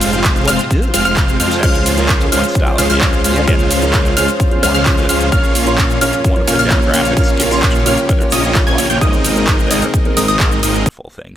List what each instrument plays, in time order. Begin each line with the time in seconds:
Already playing: detuned saw bass F1, analog synth pad G#2 C3 F3 F4 C5, supersaw synth G#3 C4 F4 C5 F5, synth pluck F6
0.01 open hi-hat, ride, cabasa
0.13 closed hi-hat, cabasa
0.24 kick, clap, closed hi-hat, cabasa
0.36 closed hi-hat, cabasa
0.47 detuned saw bass F1, supersaw synth G#3 C4 F4 C5 F5, synth pluck F6, open hi-hat, ride, cabasa
0.59 closed hi-hat, cabasa
0.71 kick, closed hi-hat, cabasa
0.82 closed hi-hat, cabasa
0.94 detuned saw bass F1, supersaw synth G#3 C4 F4 C5 F5, synth pluck F6, open hi-hat, ride, cabasa
1.05 detuned saw bass F1, supersaw synth G#3 C4 F4 C5 F5, synth pluck F6, closed hi-hat, cabasa
1.17 kick, clap, closed hi-hat, cabasa
1.28 closed hi-hat, cabasa
1.40 detuned saw bass F2, supersaw synth G#3 C4 F4 C5 F5, synth pluck F6, open hi-hat, ride, cabasa
1.51 closed hi-hat, cabasa
1.62 detuned saw bass C#2, analog synth pad C#3 G#3 F4, supersaw synth G#3 C#4 F4 C5 F5, grand piano C#4 F4 G#4 C5, synth pluck F6, kick, closed hi-hat, crash, cabasa
1.74 closed hi-hat, cabasa
1.86 open hi-hat, ride, cabasa
1.97 grand piano C#4 F4 G#4 A#4, closed hi-hat, cabasa
2.09 kick, clap, closed hi-hat, cabasa
2.21 closed hi-hat, cabasa
2.32 detuned saw bass C#2, supersaw synth G#3 C#4 F4 C5 F5, grand piano C#4 F4 G#4 C5, synth pluck F6, open hi-hat, ride, cabasa
2.44 closed hi-hat, cabasa
2.55 kick, closed hi-hat, cabasa
2.66 grand piano C#4 F4 G#4 C5, closed hi-hat
2.78 detuned saw bass C#2, supersaw synth G#3 C#4 F4 C5 F5, synth pluck F6, open hi-hat, ride, cabasa
2.90 detuned saw bass C#2, supersaw synth G#3 C#4 F4 C5 F5, synth pluck F6, closed hi-hat, cabasa
3.01 grand piano C#4 F4 G#4 C5, kick, clap, closed hi-hat, cabasa
3.13 closed hi-hat, cabasa
3.24 detuned saw bass C#2, supersaw synth G#3 C#4 F4 C5 F5, synth pluck F6, open hi-hat, ride, cabasa
3.36 closed hi-hat, cabasa
3.47 detuned saw bass C#2, supersaw synth G#3 C#4 F4 C5 F5, grand piano C#4 F4 G#4 C5, synth pluck F6, kick, closed hi-hat, cabasa
3.59 closed hi-hat, cabasa
3.71 open hi-hat, ride, cabasa
3.82 grand piano C#4 F4 G#4 A#4, closed hi-hat, cabasa
3.93 kick, clap, closed hi-hat, cabasa
4.05 closed hi-hat, cabasa
4.16 detuned saw bass C#2, supersaw synth G#3 C#4 F4 C5 F5, grand piano C#4 F4 G#4 C5, synth pluck F6, open hi-hat, ride, cabasa
4.28 closed hi-hat, cabasa
4.40 kick, closed hi-hat, cabasa
4.51 grand piano C#4 F4 G#4 C5, closed hi-hat
4.63 detuned saw bass C#2, supersaw synth G#3 C#4 F4 C5 F5, synth pluck F6, open hi-hat, ride, cabasa
4.74 detuned saw bass C#2, supersaw synth G#3 C#4 F4 C5 F5, synth pluck F6, closed hi-hat, cabasa
4.85 grand piano C#4 F4 G#4 C5, kick, clap, closed hi-hat, cabasa
4.97 closed hi-hat, cabasa
5.09 detuned saw bass C#2, supersaw synth G#3 C#4 F4 C5 F5, synth pluck F6, open hi-hat, ride, cabasa
5.21 closed hi-hat, cabasa
5.32 detuned saw bass A#1, analog synth pad A#2 C#4, supersaw synth A#3 C#4 F4 C#5 F5, grand piano C#4 F4 A#4 C#5, synth pluck F6, kick, closed hi-hat, cabasa
5.44 closed hi-hat, cabasa
5.55 open hi-hat, ride, cabasa
5.66 grand piano C#4 F4 A#4 C6, closed hi-hat, cabasa
5.78 kick, clap, closed hi-hat, cabasa
5.90 closed hi-hat, cabasa
6.01 detuned saw bass A#1, supersaw synth A#3 C#4 F4 C#5 F5, grand piano C#4 F4 A#4 C#5, synth pluck F6, open hi-hat, ride, cabasa
6.13 closed hi-hat, cabasa
6.24 kick, closed hi-hat, cabasa
6.35 grand piano C#4 F4 A#4 C#5, closed hi-hat
6.47 detuned saw bass A#1, supersaw synth A#3 C#4 F4 C#5 F5, synth pluck F6, open hi-hat, ride, cabasa
6.59 detuned saw bass A#1, supersaw synth A#3 C#4 F4 C#5 F5, synth pluck F6, closed hi-hat, cabasa
6.70 grand piano C#4 F4 A#4 C#5, kick, clap, closed hi-hat, cabasa
6.82 closed hi-hat, cabasa
6.94 detuned saw bass A#1, supersaw synth A#3 C#4 F4 C#5 F5, synth pluck F6, open hi-hat, ride, cabasa
7.05 closed hi-hat, cabasa
7.16 detuned saw bass A#1, supersaw synth A#3 C#4 F4 C#5 F5, grand piano C#4 F4 A#4 C#5, analog synth pad G4, synth pluck F6, kick, closed hi-hat, cabasa
7.28 closed hi-hat, cabasa
7.40 open hi-hat, ride, cabasa
7.51 grand piano C#4 F4 A#4 C6, closed hi-hat, cabasa
7.63 kick, clap, closed hi-hat, cabasa
7.74 closed hi-hat, cabasa
7.85 detuned saw bass A#1, supersaw synth A#3 C#4 F4 C#5 F5, grand piano C#4 F4 A#4 C#5, synth pluck F6, open hi-hat, ride, cabasa
7.97 closed hi-hat, cabasa
8.09 kick, closed hi-hat, cabasa
8.20 grand piano C#4 F4 A#4 C#5, closed hi-hat, cabasa
8.32 detuned saw bass A#1, supersaw synth A#3 C#4 F4 C#5 D#5, synth pluck D#6, open hi-hat, ride, cabasa
8.44 closed hi-hat, cabasa
8.55 grand piano C#4 F4 A#4 C#5, kick, clap, closed hi-hat, cabasa
8.67 detuned saw bass A#1, supersaw synth A#3 C#4 F4 C#5 G#5, synth pluck G#6, closed hi-hat, cabasa
8.78 open hi-hat, ride, cabasa
8.90 detuned saw bass A#1, supersaw synth A#3 C#4 F4 C#5 G5, synth pluck G6, closed hi-hat, cabasa
9.01 detuned saw bass G#1, analog synth pad C3 D#3 G#3 A#3 D#4, supersaw synth G#3 C4 D#4 A#4 D#5, grand piano C4 D#4 G#4 A#4, synth pluck D#6, kick, closed hi-hat, cabasa
9.13 closed hi-hat, cabasa
9.24 open hi-hat, ride, cabasa
9.35 grand piano C4 D#4 G#4 A#4, closed hi-hat, cabasa
9.47 kick, clap, closed hi-hat, cabasa
9.59 closed hi-hat, cabasa
9.70 detuned saw bass G#1, supersaw synth G#3 C4 D#4 A#4 D#5, grand piano C4 D#4 G#4 A#4, synth pluck D#6, open hi-hat, ride, cabasa
9.82 closed hi-hat, cabasa
9.94 kick, closed hi-hat, cabasa
10.05 grand piano C4 D#4 G#4 A#4, closed hi-hat
10.17 detuned saw bass G#1, supersaw synth G#3 C4 D#4 A#4 D#5, synth pluck D#6, open hi-hat, ride, cabasa
10.28 detuned saw bass G#1, supersaw synth G#3 C4 D#4 A#4 D#5, synth pluck D#6, closed hi-hat, cabasa
10.39 grand piano C4 D#4 G#4 A#4, kick, clap, closed hi-hat, cabasa
10.51 closed hi-hat, cabasa
10.63 detuned saw bass G#1, supersaw synth G#3 C4 D#4 A#4 D#5, synth pluck D#6, open hi-hat, ride, cabasa
10.74 closed hi-hat, cabasa
10.85 grand piano C4 D#4